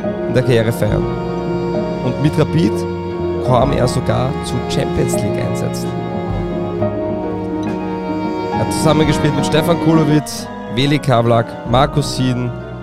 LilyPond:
<<
  \new Staff \with { instrumentName = "Violin" } { \time 3/4 \key bes \minor \tempo 4 = 106 bes'2.~ | bes'2. | aes'2.~ | aes'2. |
bes'2.~ | bes'2. | }
  \new Staff \with { instrumentName = "Ambient pad" } { \time 3/4 \key bes \minor <f' bes' des''>2.~ | <f' bes' des''>2. | <f' aes' des''>2.~ | <f' aes' des''>2. |
<ees' ges' bes'>2.~ | <ees' ges' bes'>2. | }
  \new Staff \with { instrumentName = "Felt piano" } { \time 3/4 \key bes \minor << { ees''2 f''4 | ees''8 des''2~ des''8 | ees''2 f''4 | ees''8 des''2~ des''8 |
ees''2. | aes''4. ges''4. | } \\ { des,16 f'16 f16 bes'8 f'16 f16 bes'8 f'16 f16 bes'16 | des,16 f'16 f16 bes'8 f'16 f16 bes'8 f'16 f16 bes'16 | des,16 f'16 f16 aes'8 f'16 f16 aes'8 f'16 f16 aes'16 | des,16 f'16 f16 aes'8 f'16 f16 aes'8 f'16 f16 aes'16 |
des,16 ees'16 ges16 bes'8 ees'16 ges16 bes'8 ees'16 ges16 bes'16 | des,16 ees'16 ges16 bes'8 ees'16 ges16 bes'8 ees'16 ges16 bes'16 | } >> }
  \new Staff \with { instrumentName = "Cello" } { \clef bass \time 3/4 \key bes \minor f2.~ | f2. | f2.~ | f2. |
ges2.~ | ges2. | }
>>